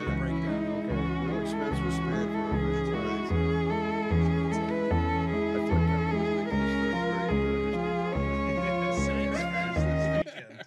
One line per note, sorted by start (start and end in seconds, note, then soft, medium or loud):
0.07 0.77 C#2 medium
0.07 0.50 E3 soft
0.07 0.51 C#4 soft
0.29 0.48 E4 medium
0.47 0.92 G#3 soft
0.47 0.89 D#4 medium
0.47 0.92 E4 soft
0.90 1.59 C#2 medium
0.90 1.33 E3 soft
0.90 1.33 C#4 soft
0.90 1.33 F#4 medium
1.31 1.71 G#3 soft
1.31 1.71 E4 soft
1.31 1.54 G#4 medium
1.53 1.74 A4 medium
1.71 2.40 C#2 medium
1.71 2.15 E3 soft
1.71 2.13 C#4 soft
1.71 2.14 F#4 medium
2.12 2.55 G#3 soft
2.12 2.53 E4 soft
2.12 2.35 G#4 medium
2.34 2.55 A4 medium
2.52 3.19 C#2 medium
2.52 2.95 E3 soft
2.52 2.93 C#4 soft
2.52 2.95 G#4 medium
2.92 3.32 G#3 soft
2.92 3.30 E4 soft
2.92 3.31 F#4 medium
3.31 3.99 E2 medium
3.31 3.72 E3 soft
3.31 3.72 C#4 soft
3.31 3.72 G#4 medium
3.70 4.13 G#3 soft
3.70 4.13 E4 soft
3.70 4.13 A4 medium
4.11 4.79 E2 medium
4.11 4.52 E3 soft
4.11 4.54 C#4 soft
4.11 4.53 G#4 medium
4.51 4.91 G#3 soft
4.51 4.92 E4 soft
4.51 4.72 A4 medium
4.71 4.92 B4 medium
4.91 5.59 E2 medium
4.91 5.34 E3 soft
4.91 5.34 C#4 soft
4.91 5.30 A4 medium
5.30 5.73 G#3 soft
5.30 5.73 E4 soft
5.30 5.71 G#4 medium
5.70 6.39 E2 medium
5.70 6.14 E3 soft
5.70 6.15 C#4 soft
5.70 6.12 A4 medium
6.11 6.52 G#3 soft
6.11 6.52 E4 soft
6.11 6.49 G#4 medium
6.50 7.18 C#2 medium
6.50 6.94 G#3 medium
6.50 7.29 A#4 medium
6.54 6.94 C#4 soft
6.93 7.33 F3 soft
6.93 7.32 F4 soft
7.28 8.01 C#2 medium
7.28 7.75 G#3 soft
7.28 7.74 C#4 soft
7.28 8.14 G#4 medium
7.73 8.14 F3 soft
7.73 8.14 F4 soft
8.12 8.84 C#2 medium
8.12 8.58 C#4 soft
8.12 9.38 C#5 medium
8.16 8.57 G#3 soft
8.56 8.98 F3 soft
8.56 8.98 F4 soft
8.96 9.65 C#2 medium
8.96 9.38 G#3 soft
8.96 9.37 C#4 soft
9.36 9.76 F3 soft
9.36 9.75 F4 soft
9.36 9.79 F5 medium
9.76 10.22 D#2 medium
9.76 10.18 D#3 soft
9.76 10.19 C#4 soft
9.76 10.22 D#5 medium
10.17 10.22 F#3 soft
10.17 10.22 D#4 soft